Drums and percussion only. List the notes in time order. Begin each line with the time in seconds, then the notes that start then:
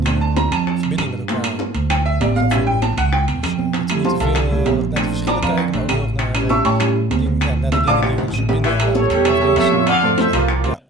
0.06 high bongo, high conga, high timbale, claves
0.21 high bongo, high conga
0.36 high bongo, high conga, high timbale
0.52 high bongo, high conga, high timbale, claves
0.67 high bongo, high conga
0.83 high conga, high timbale
0.98 high bongo, low bongo, high conga, high timbale, claves
1.13 high bongo
1.28 high bongo, high conga, high timbale
1.44 high bongo, high conga, high timbale, claves
1.59 high bongo, high conga
1.75 high bongo, high conga, high timbale
1.90 high bongo, high conga, low conga, high timbale, claves
2.06 high conga
2.21 high bongo, low bongo, high conga, high timbale, low timbale
2.36 high bongo, high conga
2.51 high bongo, high timbale, claves
2.67 high bongo, high conga
2.82 high bongo, high conga, high timbale
2.97 high bongo, high conga, high timbale, claves
3.13 high bongo, high conga
3.28 high conga, high timbale
3.43 high bongo, low bongo, high conga, high timbale, claves
3.58 high bongo, high conga
3.73 high bongo, high conga, high timbale
3.89 high bongo, high conga, high timbale, claves
4.04 high bongo, high conga
4.20 high bongo, high conga, high timbale
4.35 high bongo, high conga, low conga, high timbale, claves
4.51 high conga, low conga
4.66 high bongo, low bongo, high conga, high timbale, low timbale
4.81 high bongo, high conga
4.96 high bongo, high conga, high timbale, claves
5.12 high bongo, high conga
5.27 high bongo, high conga, high timbale
5.43 high bongo, high conga, high timbale, claves
5.58 high bongo, high conga
5.74 high conga, high timbale
5.88 high bongo, low bongo, high conga, high timbale, low timbale, claves
6.04 high bongo
6.19 high bongo, high conga, high timbale
6.34 high bongo, high conga, high timbale, claves
6.49 high bongo, high conga
6.65 high bongo, high timbale
6.80 high bongo, high conga, low conga, high timbale, claves
6.96 high conga
7.11 high bongo, low bongo, high conga, high timbale
7.26 high bongo, high conga
7.41 high bongo, high conga, high timbale, claves
7.57 high bongo, high conga
7.72 high bongo, high conga, high timbale
7.87 high bongo, high conga, high timbale, claves
8.03 high bongo, high conga, low timbale
8.18 high bongo, high conga, high timbale
8.28 high bongo
8.33 high conga, claves
8.38 low bongo
8.49 low bongo, low timbale
8.64 high bongo, high conga, high timbale
8.79 high bongo, high conga, high timbale, claves
8.95 high bongo, high conga
9.10 high bongo, high conga, high timbale
9.25 high bongo, high conga, low conga, high timbale, claves
9.41 high conga
9.56 high bongo, low bongo, high conga, high timbale, low timbale
9.71 high bongo, high conga
9.87 high bongo, high conga, high timbale, claves
10.02 high bongo, high conga
10.18 high bongo, high conga, high timbale
10.33 high bongo, high conga, high timbale, claves
10.48 high bongo, high conga
10.64 high conga, high timbale